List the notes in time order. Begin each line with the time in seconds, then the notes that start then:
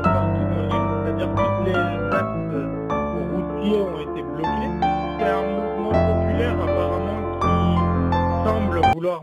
0.04 G1 E5 A#5 E6
0.22 E3
0.39 D4
0.55 A#4
0.71 E4 D5 A#5 D6
0.89 A#4
1.06 E4
1.23 D4
1.34 G#1 D6
1.38 D5 B5
1.58 F3
1.74 D4 F5 F6
1.95 B4
2.12 A1 E5 C#6 E6
2.34 E3
2.54 C#4
2.73 A4
2.90 D2 D5 A5 D6
3.12 F3
3.31 D4
3.50 A4
3.68 F4
3.87 A4
4.07 F4
4.28 D4
4.44 D2 A5
4.65 F3
4.82 D4 G5
5.03 F4
5.19 A4 F5
5.41 D5
5.58 A4
5.77 F4
5.91 F2 E5
5.95 F1
6.14 F3
6.33 D4
6.50 F4
6.67 A4 D5
6.88 F4
7.06 A4
7.24 F4
7.41 F1 F2 D6
7.60 F3
7.76 F4 C6
7.95 C4
8.12 C5 A5
8.31 F5
8.49 C5
8.68 F4
8.83 A1 G5